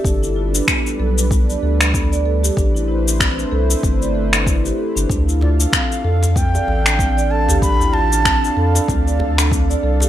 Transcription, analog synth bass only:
X:1
M:4/4
L:1/16
Q:"Swing 16ths" 1/4=95
K:Ddor
V:1 name="Analog synth bass" clef=bass
G,,,4 z2 B,,,4 D,,6 | A,,,6 C,, z G,,,6 z G,,, | D,,4 z2 F,,4 A,,,6- | A,,,6 F,, z D,,6 C,, z |]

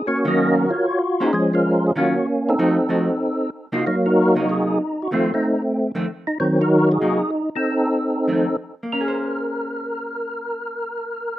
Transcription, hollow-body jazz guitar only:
X:1
M:4/4
L:1/8
Q:"Swing" 1/4=190
K:Bbm
V:1 name="Hollow-body jazz guitar"
z [E,G,D]3 z3 [B,DAc] | z4 [E,G,DF] z3 | [F,=A,EG] z [F,A,EG] z4 [C,B,EG] | z3 [C,G,B,E]3 z2 |
[F,,E,=A,C] z4 [F,,E,A,C] z2 | z4 [C,G,B,E] z3 | z4 [F,,E,=A,C] z3 | [B,DAc]8- |
[B,DAc]8 |]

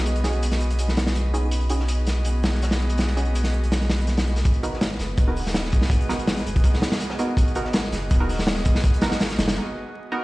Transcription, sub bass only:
X:1
M:4/4
L:1/8
Q:1/4=164
K:G#m
V:1 name="Sub bass" clef=bass
B,,,8- | B,,,8- | B,,,8 | G,,,3 F,,, D,,,3 G,,, |
G,,,3 F,,, z4 | G,,,3 F,,, D,,,3 G,,, | G,,,3 F,,, z4 |]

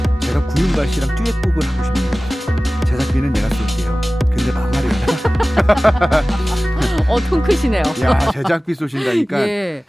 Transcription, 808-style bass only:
X:1
M:4/4
L:1/8
Q:"Swing 16ths" 1/4=173
K:Bm
V:1 name="808-style bass" clef=bass
D,,3 F,,, B,,, A,,,3 | B,,,4- B,,, z D,,2- | D,,3 F,,, B,,, A,,,3 | B,,,4- B,,, z D,,2- |
D,,3 F,,, B,,, A,,,3 | B,,,4- B,,, z D,,2 |]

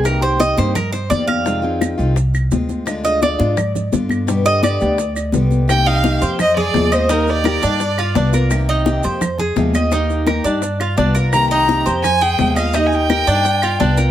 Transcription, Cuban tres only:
X:1
M:4/4
L:1/8
Q:1/4=170
K:Cm
V:1 name="Cuban tres"
B c e c B c d f- | f4 z4 | z e d3 z3 | z e d3 z3 |
z E2 c2 A2 e | E2 B D2 F D B- | B E2 c2 A2 e | E2 B D2 F D B- |
B E2 c2 A2 e | E2 B D2 F D B |]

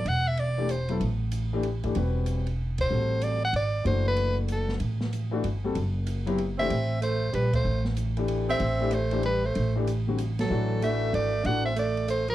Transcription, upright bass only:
X:1
M:3/4
L:1/8
Q:"Swing" 1/4=190
K:Ador
V:1 name="Upright bass" clef=bass
E,,,6 | A,,,4- A,,, ^G,,, | E,,,6 | A,,,4 ^G,,,2 |
F,,,6 | A,,,4 G,,,2 | F,,,6 | A,,,4 _B,,,2 |
A,,,6 | A,,,6 | A,,,6 | A,,,4 ^G,,,2 |
A,,,6 |]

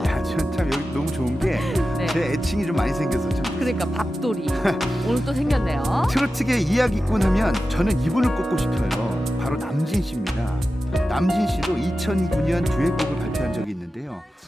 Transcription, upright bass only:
X:1
M:4/4
L:1/8
Q:"Swing 16ths" 1/4=88
K:Ebm
V:1 name="Upright bass" clef=bass
E,, E,,3 B,,, B,,,2 E,, | z E,,3 z2 C,,2 | =B,,, B,,,3 ^F,,, F,,,2 B,,, | z =B,,,3 z2 B,,,2 |
E,, E,,3 B,,, B,,,2 E,, |]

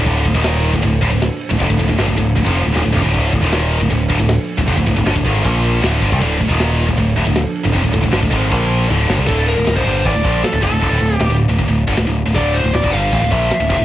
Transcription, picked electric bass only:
X:1
M:4/4
L:1/16
Q:1/4=156
K:Dm
V:1 name="Picked electric bass" clef=bass
D,,,2 D,,, _E,,,4 D,,, D,,,2 D,,, D,,,2 z2 D,,, | F,,, D,,, D,,, D,,, G,,, D,,, D,,,2 D,,, F,,,2 D,,, _E,,, D,,, F,,, D,,, | D,,,2 D,,, _E,,,4 D,,, D,,,2 D,,, D,,,2 z2 D,,, | F,,, D,,, D,,, D,,, G,,, D,,, ^G,,,2 B,,,4 D,,,2 =G,,, C,, |
D,,,2 D,,, _E,,,4 D,,, D,,,2 D,,, D,,,2 z2 D,,, | F,,, D,,, D,,, D,,, G,,, D,,, ^G,,,2 B,,,4 D,,,2 =G,,, C,, | D,,,3 D,,, D,,, _E,,, G,,,2 A,,, D,,, B,,,2 z D,,, F,,, D,,, | _E,,, D,,, D,,,2 D,,, D,,,2 D,,, D,,, D,,,2 G,,, D,,, D,,,2 D,,, |
D,,,3 D,,, D,,, _E,,, G,,,2 A,,, D,,, B,,,2 z D,,, F,,, D,,, |]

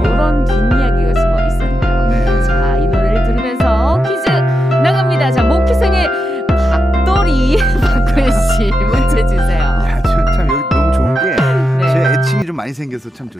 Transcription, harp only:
X:1
M:4/4
L:1/8
Q:1/4=135
K:Cphr
V:1 name="Harp"
[Ff]2 [Gg] [Ff]2 [=E=e] [Ff] [Cc] | [Ff]2 [Gg] [Ff]2 [=E=e] [Ff] [Cc] | [=E=e]2 [Gg] [Ff]2 [Ee] [Gg] [Cc] | [=E=e]2 [Gg] [Ff]2 [Ee] [Ff] [Cc] |
[ff']2 [gg'] [ff']2 [=e=e'] [ff'] [cc'] | [ff']2 [gg'] [ff']2 [=e=e'] [ff'] [cc'] | [=e=e']2 [gg'] [ff']2 [ee'] [gg'] [cc'] |]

